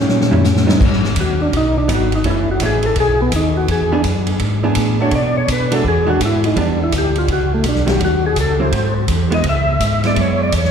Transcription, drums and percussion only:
0.09 snare soft
0.21 snare medium
0.33 floor tom medium
0.44 snare medium
0.44 hi-hat pedal medium
0.56 snare medium
0.69 snare medium
0.81 kick medium
0.81 crash medium
0.93 snare soft
1.04 snare soft
1.16 kick soft
1.16 hi-hat pedal medium
1.16 ride medium
1.52 kick soft
1.52 ride medium
1.88 kick soft
1.88 hi-hat pedal medium
1.88 ride medium
2.12 ride soft
2.24 kick soft
2.24 ride medium
2.60 kick soft
2.60 hi-hat pedal medium
2.60 ride medium
2.83 ride soft
2.96 kick soft
2.96 ride medium
3.32 kick soft
3.32 hi-hat pedal medium
3.32 ride medium
3.68 kick soft
3.68 ride medium
4.04 kick soft
4.04 hi-hat pedal medium
4.04 ride medium
4.27 ride soft
4.39 kick soft
4.39 ride medium
4.75 kick soft
4.75 hi-hat pedal medium
4.75 ride medium
5.11 kick soft
5.11 ride medium
5.48 kick soft
5.48 hi-hat pedal medium
5.48 ride medium
5.72 ride medium
5.84 kick soft
6.20 kick soft
6.20 hi-hat pedal medium
6.20 ride medium
6.44 ride medium
6.56 kick soft
6.56 ride medium
6.92 kick soft
6.92 hi-hat pedal medium
6.92 ride medium
7.16 ride soft
7.28 kick soft
7.28 ride medium
7.64 kick soft
7.64 hi-hat pedal medium
7.64 ride medium
7.75 snare soft
7.87 snare soft
7.87 ride soft
8.00 kick soft
8.00 ride medium
8.36 kick soft
8.36 hi-hat pedal medium
8.36 ride medium
8.72 kick soft
8.72 ride medium
9.08 kick soft
9.08 hi-hat pedal medium
9.08 ride medium
9.32 ride soft
9.44 kick soft
9.44 ride medium
9.80 kick soft
9.80 hi-hat pedal medium
9.80 ride medium
10.04 snare soft
10.04 ride soft
10.16 kick soft
10.16 ride medium
10.52 kick soft
10.52 hi-hat pedal medium
10.52 ride medium
10.64 snare soft

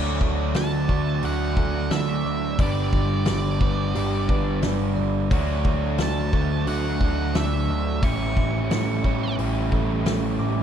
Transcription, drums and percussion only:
0.21 kick medium
0.54 snare loud
0.54 open hi-hat soft
0.89 kick medium
1.23 open hi-hat soft
1.57 kick medium
1.91 snare loud
1.91 open hi-hat soft
2.59 kick loud
2.59 open hi-hat medium
2.93 kick medium
3.25 snare medium
3.25 open hi-hat medium
3.61 kick medium
3.95 open hi-hat medium
4.29 kick medium
4.62 snare loud
4.62 open hi-hat medium
5.31 kick loud
5.31 open hi-hat medium
5.65 kick medium
5.98 snare loud
5.98 open hi-hat soft
6.33 kick medium
6.67 open hi-hat medium
7.01 kick medium
7.35 snare loud
7.35 open hi-hat medium
8.03 kick loud
8.03 open hi-hat medium
8.37 kick medium
8.71 snare loud
8.71 open hi-hat medium
9.04 kick medium
9.39 open hi-hat medium
9.72 kick medium
10.06 snare loud
10.06 open hi-hat medium

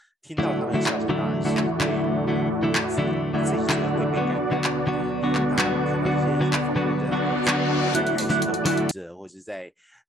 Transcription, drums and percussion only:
0.86 clap loud
1.57 clap medium
1.81 clap loud
2.75 clap loud
3.70 clap loud
4.64 clap loud
5.35 clap medium
5.59 clap loud
6.53 clap loud
7.48 clap loud
7.95 closed hi-hat medium
8.07 closed hi-hat soft
8.18 open hi-hat loud
8.30 closed hi-hat soft
8.42 closed hi-hat medium
8.54 closed hi-hat soft
8.66 open hi-hat loud
8.77 closed hi-hat soft

